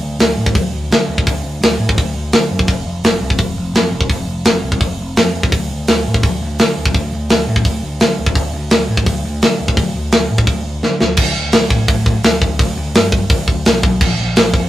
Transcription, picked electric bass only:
0.01 0.18 D2 medium
0.19 0.36 D2 medium
0.37 0.53 A2 medium
0.55 0.71 D2 medium
0.73 0.89 D2 medium
0.91 1.07 D3 medium
1.08 1.25 D2 medium
1.27 1.43 D2 medium
1.44 1.60 D2 medium
1.61 1.78 D2 loud
1.80 1.96 A2 medium
1.98 2.14 D2 loud
2.15 2.31 D2 medium
2.33 2.49 D3 medium
2.51 2.67 F#2 medium
2.68 2.85 F1 medium
2.86 3.02 F1 medium
3.04 3.20 F1 loud
3.21 3.38 C2 medium
3.39 3.55 F1 loud
3.57 3.73 F1 medium
3.74 3.90 F2 medium
3.92 4.08 F1 medium
4.10 4.26 F1 medium
4.27 4.44 F1 medium
4.45 4.62 F1 loud
4.63 4.80 C2 medium
4.81 4.97 F1 medium
4.99 5.15 F1 medium
5.17 5.33 F2 medium
5.35 5.51 F1 medium
5.52 5.68 D2 loud
5.71 5.87 D2 medium
5.89 6.04 D2 medium
6.07 6.22 A2 medium
6.23 6.39 D2 loud
6.42 6.57 D2 medium
6.60 6.75 D3 medium
6.78 6.93 D2 medium
6.94 7.10 D2 medium
7.13 7.28 D2 medium
7.31 7.46 D2 loud
7.49 7.64 A2 medium
7.65 7.81 D2 loud
7.83 7.99 D2 medium
8.01 8.17 D3 medium
8.19 8.35 D2 medium
8.36 8.52 D2 medium
8.53 8.69 D2 medium
8.72 8.87 D2 medium
8.90 9.05 A2 medium
9.06 9.22 D2 loud
9.25 9.40 D2 medium
9.42 9.58 D3 medium
9.60 9.76 D2 medium
9.77 9.93 D2 loud
9.96 10.11 D2 medium
10.13 10.29 D2 medium
10.30 10.46 A2 medium
10.47 10.64 D2 loud
10.65 10.81 D2 medium
10.84 10.99 D3 medium
11.02 11.17 D2 medium
11.17 11.32 D2 loud
11.37 11.51 D2 medium
11.55 11.68 D2 loud
11.70 11.85 A2 medium
11.88 12.16 A2 loud
12.24 12.38 D2 medium
12.41 12.56 D2 loud
12.60 12.74 D2 loud
12.77 12.91 D2 medium
12.94 13.23 G2 loud
13.30 13.44 D2 loud
13.47 13.62 D2 medium
13.66 13.80 C2 medium
13.83 13.97 B1 loud
14.01 14.15 A#1 loud
14.20 14.33 A#1 medium
14.37 14.51 A#1 loud
14.54 14.68 F2 medium

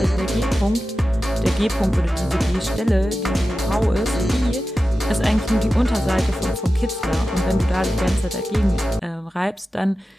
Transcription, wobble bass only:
0.00 0.16 A#1 loud
0.18 0.63 A1 loud
0.99 1.21 A1 loud
1.22 1.58 A1 loud
1.60 1.68 A1 loud
1.70 2.05 A1 loud
2.07 2.52 C2 loud
2.54 2.76 A1 loud
3.25 3.57 A1 loud
3.59 3.94 A1 loud
3.96 4.04 A1 loud
4.06 4.28 A1 loud
4.29 4.52 A1 loud
4.77 4.99 A1 loud
5.00 5.36 A1 loud
5.38 5.46 A1 loud
5.48 5.83 A1 loud
5.85 6.30 C2 loud
6.32 6.54 A1 loud
7.03 7.35 A1 loud
7.36 7.72 A1 loud
7.74 8.19 A1 loud
8.55 8.77 A1 loud
8.78 8.99 A1 loud

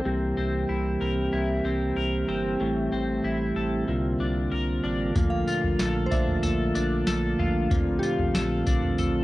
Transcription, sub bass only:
0.05 0.33 C2 medium
0.37 0.65 C2 medium
0.69 0.97 C2 medium
1.01 1.29 C2 medium
1.33 1.61 C2 loud
1.64 1.93 C2 medium
1.96 2.25 C2 medium
2.28 2.56 G1 medium
2.60 2.89 A1 medium
2.92 3.21 A1 medium
3.24 3.52 A1 medium
3.56 3.84 A1 medium
3.88 4.16 C2 loud
4.20 4.48 C2 loud
4.52 4.80 C2 loud
4.84 5.12 A1 medium
5.16 5.44 A#1 medium
5.64 5.78 A#1 loud
5.80 6.08 A#1 loud
6.12 6.40 A#1 medium
6.43 6.71 A#1 loud
6.75 7.04 A#1 loud
7.07 7.35 A#1 loud
7.39 7.67 A#1 loud
7.71 7.99 A#1 loud
8.19 8.33 A#1 medium
8.35 8.63 A#1 loud
8.67 8.95 A#1 medium
8.99 9.24 A#1 loud

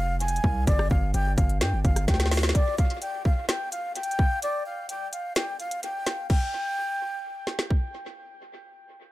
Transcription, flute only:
0.00 0.18 F5 loud
0.20 0.64 G#5 medium
0.67 0.88 D5 loud
0.90 1.11 F5 medium
1.14 1.35 G5 medium
1.37 1.58 F5 medium
1.61 1.82 G5 medium
1.84 2.05 F5 medium
2.08 2.34 G5 medium
2.55 2.76 D5 loud
2.78 2.99 F5 medium
3.02 3.23 G5 medium
3.25 3.46 F5 medium
3.49 3.70 G5 medium
3.72 3.93 F5 medium
3.95 4.39 G5 medium
4.43 4.63 D5 loud
4.66 4.87 F5 medium
4.89 5.10 G5 medium
5.12 5.33 F5 medium
5.36 5.57 G5 medium
5.60 5.81 F5 medium
5.83 6.27 G5 medium
6.30 7.67 G5 medium

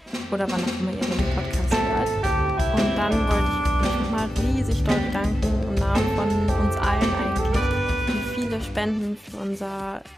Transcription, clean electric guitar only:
1.71 1.89 G3 medium
1.71 1.90 C4 medium
1.71 1.90 E4 medium
1.71 1.90 G4 medium
2.77 2.96 G3 medium
2.77 2.96 C4 medium
2.77 2.96 E4 medium
2.77 2.96 G4 medium
3.83 4.02 G3 medium
3.83 4.02 B3 medium
3.83 4.02 D4 medium
3.83 4.03 G4 medium
4.89 5.07 G3 medium
4.89 5.08 B3 medium
4.89 5.08 D4 medium
4.89 5.08 G4 medium
5.95 6.13 A3 medium
5.95 6.14 C4 medium
5.95 6.14 E4 medium
5.95 6.14 A4 medium
7.01 7.20 A3 medium
7.01 7.20 C4 medium
7.01 7.21 E4 medium
7.01 7.21 A4 medium
8.07 8.26 B3 medium
8.07 8.26 D4 medium
8.07 8.27 G4 medium
8.07 8.27 B4 medium
9.14 9.33 B3 medium
9.14 9.33 D4 medium
9.14 9.33 G4 medium
9.14 9.33 B4 medium

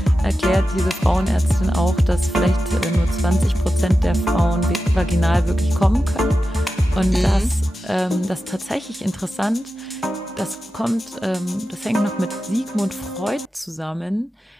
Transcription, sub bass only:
0.06 0.36 D2 loud
0.43 0.50 A1 loud
0.78 0.86 D2 loud
1.02 1.18 D2 medium
1.26 1.56 D2 loud
1.63 1.92 D2 loud
1.98 2.28 D2 loud
2.35 2.42 A1 medium
2.70 2.78 D2 loud
2.94 3.10 D2 medium
3.19 3.48 D2 loud
3.55 3.84 D2 medium
3.91 4.20 D2 loud
4.27 4.34 A1 loud
4.62 4.70 D2 loud
4.86 5.02 D2 medium
5.10 5.40 D2 loud
5.47 5.76 D2 loud
5.82 6.12 D2 loud
6.19 6.26 A1 medium
6.54 6.63 D2 loud
6.78 6.94 D2 medium
7.02 7.40 A1 loud
7.39 7.68 D2 medium

